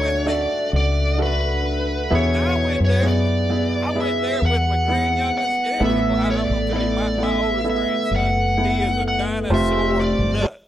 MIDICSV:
0, 0, Header, 1, 5, 480
1, 0, Start_track
1, 0, Key_signature, 3, "major"
1, 0, Tempo, 923077
1, 1096, Time_signature, 4, 2, 24, 8
1, 5443, End_track
2, 0, Start_track
2, 0, Title_t, "Lead electric guitar"
2, 0, Program_c, 0, 29
2, 0, Note_on_c, 0, 73, 76
2, 130, Note_off_c, 0, 73, 0
2, 147, Note_on_c, 0, 74, 81
2, 365, Note_off_c, 0, 74, 0
2, 396, Note_on_c, 0, 74, 86
2, 610, Note_off_c, 0, 74, 0
2, 636, Note_on_c, 0, 71, 75
2, 1115, Note_off_c, 0, 71, 0
2, 1117, Note_on_c, 0, 73, 91
2, 1445, Note_off_c, 0, 73, 0
2, 1480, Note_on_c, 0, 73, 77
2, 1591, Note_off_c, 0, 73, 0
2, 1599, Note_on_c, 0, 74, 81
2, 2081, Note_off_c, 0, 74, 0
2, 2082, Note_on_c, 0, 76, 84
2, 2316, Note_off_c, 0, 76, 0
2, 2318, Note_on_c, 0, 78, 102
2, 2792, Note_off_c, 0, 78, 0
2, 2798, Note_on_c, 0, 78, 83
2, 3034, Note_off_c, 0, 78, 0
2, 3038, Note_on_c, 0, 76, 92
2, 3251, Note_off_c, 0, 76, 0
2, 3279, Note_on_c, 0, 74, 74
2, 3512, Note_off_c, 0, 74, 0
2, 3519, Note_on_c, 0, 74, 76
2, 3754, Note_off_c, 0, 74, 0
2, 3760, Note_on_c, 0, 76, 79
2, 3972, Note_off_c, 0, 76, 0
2, 4002, Note_on_c, 0, 76, 88
2, 4236, Note_off_c, 0, 76, 0
2, 4243, Note_on_c, 0, 78, 103
2, 4688, Note_off_c, 0, 78, 0
2, 4721, Note_on_c, 0, 78, 88
2, 4782, Note_off_c, 0, 78, 0
2, 4961, Note_on_c, 0, 76, 95
2, 5145, Note_off_c, 0, 76, 0
2, 5152, Note_on_c, 0, 76, 61
2, 5182, Note_off_c, 0, 76, 0
2, 5202, Note_on_c, 0, 74, 77
2, 5436, Note_off_c, 0, 74, 0
2, 5443, End_track
3, 0, Start_track
3, 0, Title_t, "Glass harmonica"
3, 0, Program_c, 1, 92
3, 0, Note_on_c, 1, 62, 62
3, 0, Note_on_c, 1, 69, 55
3, 0, Note_on_c, 1, 76, 69
3, 0, Note_on_c, 1, 78, 70
3, 1073, Note_off_c, 1, 69, 0
3, 1075, Note_off_c, 1, 76, 0
3, 1079, Note_off_c, 1, 78, 0
3, 1081, Note_off_c, 1, 62, 0
3, 1095, Note_on_c, 1, 71, 69
3, 1097, Note_on_c, 1, 64, 66
3, 1100, Note_on_c, 1, 68, 58
3, 2997, Note_off_c, 1, 64, 0
3, 2999, Note_off_c, 1, 68, 0
3, 3016, Note_on_c, 1, 69, 57
3, 3018, Note_on_c, 1, 76, 63
3, 3020, Note_on_c, 1, 57, 64
3, 4914, Note_off_c, 1, 71, 0
3, 4917, Note_off_c, 1, 69, 0
3, 4918, Note_off_c, 1, 76, 0
3, 4919, Note_off_c, 1, 57, 0
3, 4940, Note_on_c, 1, 65, 59
3, 4942, Note_on_c, 1, 57, 66
3, 4942, Note_on_c, 1, 67, 74
3, 5443, Note_off_c, 1, 57, 0
3, 5443, Note_off_c, 1, 65, 0
3, 5443, Note_off_c, 1, 67, 0
3, 5443, End_track
4, 0, Start_track
4, 0, Title_t, "Grand piano"
4, 0, Program_c, 2, 0
4, 0, Control_c, 2, 64, 127
4, 0, Note_on_c, 2, 45, 62
4, 0, Note_on_c, 2, 62, 63
4, 0, Note_on_c, 2, 66, 57
4, 0, Note_on_c, 2, 69, 60
4, 0, Note_on_c, 2, 74, 73
4, 0, Note_on_c, 2, 76, 72
4, 122, Note_off_c, 2, 62, 0
4, 123, Note_off_c, 2, 66, 0
4, 125, Note_off_c, 2, 69, 0
4, 125, Note_off_c, 2, 76, 0
4, 133, Note_on_c, 2, 62, 72
4, 135, Note_on_c, 2, 66, 62
4, 137, Note_on_c, 2, 69, 65
4, 139, Note_on_c, 2, 76, 75
4, 590, Note_off_c, 2, 62, 0
4, 592, Note_off_c, 2, 66, 0
4, 592, Note_off_c, 2, 69, 0
4, 593, Note_off_c, 2, 76, 0
4, 614, Note_on_c, 2, 62, 67
4, 618, Note_on_c, 2, 66, 66
4, 619, Note_on_c, 2, 69, 60
4, 620, Note_on_c, 2, 76, 74
4, 1071, Note_off_c, 2, 62, 0
4, 1073, Note_off_c, 2, 66, 0
4, 1074, Note_off_c, 2, 69, 0
4, 1074, Note_off_c, 2, 76, 0
4, 1095, Note_on_c, 2, 59, 87
4, 1095, Note_on_c, 2, 64, 84
4, 1098, Note_on_c, 2, 47, 55
4, 1098, Note_on_c, 2, 68, 79
4, 1098, Note_on_c, 2, 76, 96
4, 1102, Note_off_c, 2, 74, 0
4, 1102, Control_c, 2, 64, 0
4, 1107, Note_off_c, 2, 45, 0
4, 1207, Control_c, 2, 64, 127
4, 1551, Note_off_c, 2, 59, 0
4, 1551, Note_off_c, 2, 64, 0
4, 1553, Note_off_c, 2, 68, 0
4, 1553, Note_off_c, 2, 76, 0
4, 1573, Note_on_c, 2, 59, 66
4, 1573, Note_on_c, 2, 64, 59
4, 1574, Note_on_c, 2, 68, 60
4, 1577, Note_on_c, 2, 78, 74
4, 1796, Note_off_c, 2, 47, 0
4, 1802, Note_off_c, 2, 59, 0
4, 1802, Note_off_c, 2, 64, 0
4, 1803, Note_off_c, 2, 68, 0
4, 1805, Note_off_c, 2, 78, 0
4, 1817, Note_on_c, 2, 59, 59
4, 1818, Note_on_c, 2, 64, 59
4, 1820, Note_on_c, 2, 68, 53
4, 1821, Note_on_c, 2, 76, 67
4, 2044, Note_off_c, 2, 59, 0
4, 2045, Note_off_c, 2, 64, 0
4, 2046, Note_off_c, 2, 68, 0
4, 2046, Note_off_c, 2, 76, 0
4, 2055, Note_on_c, 2, 59, 63
4, 2057, Note_on_c, 2, 64, 52
4, 2059, Note_on_c, 2, 68, 57
4, 2059, Note_on_c, 2, 76, 71
4, 2511, Note_off_c, 2, 59, 0
4, 2513, Note_off_c, 2, 64, 0
4, 2513, Note_off_c, 2, 68, 0
4, 2513, Note_off_c, 2, 76, 0
4, 2537, Note_on_c, 2, 59, 67
4, 2539, Note_on_c, 2, 68, 55
4, 2540, Note_on_c, 2, 64, 58
4, 2542, Note_on_c, 2, 76, 70
4, 2992, Note_off_c, 2, 59, 0
4, 2994, Note_off_c, 2, 64, 0
4, 2994, Note_off_c, 2, 68, 0
4, 2995, Note_off_c, 2, 76, 0
4, 3016, Note_on_c, 2, 59, 89
4, 3018, Note_on_c, 2, 64, 78
4, 3020, Note_on_c, 2, 45, 59
4, 3020, Note_on_c, 2, 52, 55
4, 3021, Note_on_c, 2, 69, 80
4, 3021, Note_on_c, 2, 76, 101
4, 3022, Control_c, 2, 64, 0
4, 3105, Control_c, 2, 64, 127
4, 3472, Note_off_c, 2, 59, 0
4, 3473, Note_off_c, 2, 64, 0
4, 3474, Note_off_c, 2, 69, 0
4, 3474, Note_off_c, 2, 76, 0
4, 3496, Note_on_c, 2, 59, 63
4, 3496, Note_on_c, 2, 64, 62
4, 3499, Note_on_c, 2, 69, 56
4, 3499, Note_on_c, 2, 76, 70
4, 3717, Note_off_c, 2, 45, 0
4, 3717, Note_off_c, 2, 52, 0
4, 3724, Note_off_c, 2, 59, 0
4, 3724, Note_off_c, 2, 64, 0
4, 3725, Note_off_c, 2, 76, 0
4, 3726, Note_off_c, 2, 69, 0
4, 3733, Note_on_c, 2, 59, 63
4, 3735, Note_on_c, 2, 64, 55
4, 3737, Note_on_c, 2, 69, 51
4, 3738, Note_on_c, 2, 78, 66
4, 3962, Note_off_c, 2, 59, 0
4, 3963, Note_off_c, 2, 64, 0
4, 3964, Note_off_c, 2, 69, 0
4, 3965, Note_off_c, 2, 78, 0
4, 3973, Note_on_c, 2, 59, 59
4, 3975, Note_on_c, 2, 69, 56
4, 3976, Note_on_c, 2, 64, 59
4, 3977, Note_on_c, 2, 76, 65
4, 4430, Note_off_c, 2, 59, 0
4, 4431, Note_off_c, 2, 69, 0
4, 4432, Note_off_c, 2, 64, 0
4, 4432, Note_off_c, 2, 76, 0
4, 4459, Note_on_c, 2, 59, 59
4, 4459, Note_on_c, 2, 64, 59
4, 4459, Note_on_c, 2, 69, 60
4, 4462, Note_on_c, 2, 78, 71
4, 4913, Note_off_c, 2, 64, 0
4, 4914, Note_off_c, 2, 59, 0
4, 4914, Note_off_c, 2, 69, 0
4, 4915, Note_off_c, 2, 78, 0
4, 4940, Note_on_c, 2, 65, 79
4, 4941, Note_on_c, 2, 57, 84
4, 4942, Control_c, 2, 64, 0
4, 4942, Note_on_c, 2, 48, 59
4, 4942, Note_on_c, 2, 72, 93
4, 4943, Note_on_c, 2, 67, 76
4, 5020, Control_c, 2, 64, 127
4, 5394, Note_off_c, 2, 57, 0
4, 5394, Note_off_c, 2, 65, 0
4, 5395, Note_off_c, 2, 67, 0
4, 5395, Note_off_c, 2, 72, 0
4, 5418, Note_on_c, 2, 57, 66
4, 5419, Note_on_c, 2, 65, 62
4, 5421, Note_on_c, 2, 67, 58
4, 5423, Note_on_c, 2, 69, 76
4, 5443, Note_off_c, 2, 48, 0
4, 5443, Note_off_c, 2, 57, 0
4, 5443, Note_off_c, 2, 65, 0
4, 5443, Note_off_c, 2, 67, 0
4, 5443, Note_off_c, 2, 69, 0
4, 5443, End_track
5, 0, Start_track
5, 0, Title_t, "Fretless electric bass"
5, 0, Program_c, 3, 35
5, 0, Note_on_c, 3, 38, 78
5, 236, Note_off_c, 3, 38, 0
5, 379, Note_on_c, 3, 37, 78
5, 1077, Note_off_c, 3, 37, 0
5, 1101, Note_on_c, 3, 40, 83
5, 1437, Note_off_c, 3, 40, 0
5, 1458, Note_on_c, 3, 42, 77
5, 2276, Note_off_c, 3, 42, 0
5, 2298, Note_on_c, 3, 40, 81
5, 2756, Note_off_c, 3, 40, 0
5, 3018, Note_on_c, 3, 33, 88
5, 3356, Note_off_c, 3, 33, 0
5, 3379, Note_on_c, 3, 33, 81
5, 4077, Note_off_c, 3, 33, 0
5, 4218, Note_on_c, 3, 30, 77
5, 4916, Note_off_c, 3, 30, 0
5, 4938, Note_on_c, 3, 29, 83
5, 5276, Note_off_c, 3, 29, 0
5, 5297, Note_on_c, 3, 31, 86
5, 5443, Note_off_c, 3, 31, 0
5, 5443, End_track
0, 0, End_of_file